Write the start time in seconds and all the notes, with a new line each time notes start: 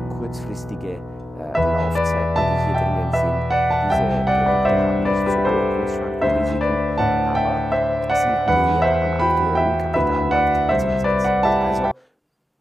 Already playing: B1 E3 B3 F#4 A4 B4
1.55 E2 B4 E5
1.95 B4 D5
2.36 B2 E5 A5
2.74 E5 G5
3.13 B4 E5
3.51 D5 F#5
3.71 F#5 A5
3.90 C2 E5 G5
4.27 D5 F#5
4.46 B4 D5
4.65 G2 C5 E5
5.05 B4 D5
5.26 G4 B4
5.45 A4 C5
6.21 D2 C5 E5
6.61 B4 D5
6.98 A2 F#5 A5
7.35 E5 G5
7.72 C5 E5
8.10 D5 F#5
8.48 E2 B4 F#5
8.82 C5 E5
9.20 E4 F#4 G5 B5
9.55 E5 G5
9.94 D2 E4 F#4 B4 E5
10.31 D5 F#5
10.69 C2 C5 E5
11.04 B4 D5
11.24 D5 F#5
11.43 E4 G4 E5 A5
11.84 E5 G5